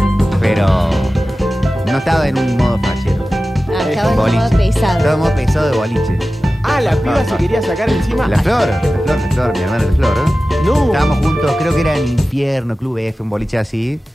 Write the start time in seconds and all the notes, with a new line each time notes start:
Already playing: G1
0.02 C6
0.09 shaker
0.19 E4 G4 C5, kick, mid tom, shaker
0.32 G1, mid tom, shaker
0.43 E4 G4 B4, floor tom, shaker
0.56 floor tom, shaker
0.67 C2, kick, crash
0.91 E4 G4 C5, cross-stick, closed hi-hat
1.04 closed hi-hat
1.15 E4 G4 C5, kick, closed hi-hat
1.27 E4 G4 C5
1.38 B1 E4 G4 A4 C5, closed hi-hat
1.51 closed hi-hat
1.63 E5, kick, closed hi-hat
1.75 E4 G4 C5
1.86 E4 G4 D5 G5, cross-stick, closed hi-hat
1.99 closed hi-hat
2.10 E4 G4 B4, kick, closed hi-hat
2.23 C2
2.35 E4 G4 C5 G5, cross-stick, closed hi-hat
2.48 closed hi-hat
2.59 C2 B5, kick, closed hi-hat
2.83 E4 G4 D5 B5, cross-stick, closed hi-hat
2.96 closed hi-hat
3.06 E4 G4 C5, kick, closed hi-hat
3.19 E4 G4 C5
3.30 B1 E4 G4 C5 G5, closed hi-hat
3.44 closed hi-hat
3.55 kick, closed hi-hat
3.67 E4 G4 A4
3.79 E4 G4 C5 E5, cross-stick, closed hi-hat
3.91 closed hi-hat
4.02 E4 G4 C5, kick, closed hi-hat
4.16 A#1
4.26 E4 G4 C5 E5, cross-stick, closed hi-hat
4.40 closed hi-hat
4.52 A1 E5, kick, closed hi-hat
4.75 E4 A4 C5, cross-stick, closed hi-hat
4.88 F5, closed hi-hat
4.98 E4 A4 C5, kick, closed hi-hat
5.11 E4 A4 C5
5.22 G1 E4 A4 D5 G5, closed hi-hat
5.36 closed hi-hat
5.48 A5, kick, closed hi-hat
5.56 E4 A4 A5
5.60 C5 A5
5.70 E4 A4 B4 A5, cross-stick, closed hi-hat
5.77 A5
5.84 A5, closed hi-hat
5.92 E4 A4 C5 A5, kick
5.96 A5, closed hi-hat
6.08 A1 A5
6.18 E4 A4 C5, cross-stick, closed hi-hat
6.33 closed hi-hat
6.44 A1 A5, kick, closed hi-hat
6.66 E4 A4 C5 G5, cross-stick, closed hi-hat
6.80 closed hi-hat
6.91 E4 A4 C5, kick, closed hi-hat
7.03 E4 A4 C5
7.15 G1 E4 A4 C5 A5, closed hi-hat
7.23 A5, cross-stick, closed hi-hat
7.31 A5
7.39 A5, kick, closed hi-hat
7.46 A5
7.50 E4 A4 D5 A5
7.60 E4 A4 A5, cross-stick, closed hi-hat
7.64 C5 A5
7.75 A5, closed hi-hat
7.82 A5
7.86 E4 A4 C5 A5, kick, snare
7.97 A1 A5, high tom
8.11 E4 A4 C5, mid tom
8.23 floor tom
8.35 D2, kick, closed hi-hat, shaker
8.59 F4 A4 D5 F5, cross-stick, closed hi-hat, shaker
8.72 G5, closed hi-hat
8.83 F4 A4 D5, kick, closed hi-hat, shaker
8.95 F4 A4 B4
9.06 C2 F4 A4 D5 A5, closed hi-hat, shaker
9.16 A5, closed hi-hat
9.23 A5
9.30 A5, kick, closed hi-hat, shaker
9.39 A5
9.43 F4 A4 F5
9.48 A5
9.55 F4 A4 C5 A5, cross-stick, closed hi-hat, shaker
9.62 A5
9.67 A5, closed hi-hat
9.79 F4 A4 D5, kick, closed hi-hat, shaker
9.92 D2
10.03 F4 A4 D5 C6, cross-stick, closed hi-hat
10.13 C6, closed hi-hat
10.20 C6
10.26 D2 C6, kick, closed hi-hat, shaker
10.34 C6
10.43 C6
10.49 F4 A4 D5 C6, cross-stick, closed hi-hat
10.58 C6
10.64 C6, closed hi-hat
10.75 F4 A4 D5, kick, closed hi-hat, shaker
10.87 F4 A4 D5
10.99 C2 F4 A4 D5 D6, closed hi-hat, shaker
11.11 closed hi-hat
11.22 D6, kick, closed hi-hat, shaker
11.32 F4 A4 D6
11.37 D5 D6
11.47 F4 A4 F5 D6, cross-stick, closed hi-hat, shaker
11.52 D6
11.60 D6, closed hi-hat
11.69 F4 A4 D5 D6, kick, closed hi-hat, shaker
11.76 D6
11.83 D2 D6
11.94 F4 A4 D5, cross-stick, closed hi-hat, shaker
12.06 closed hi-hat
12.17 E2, kick, closed hi-hat, shaker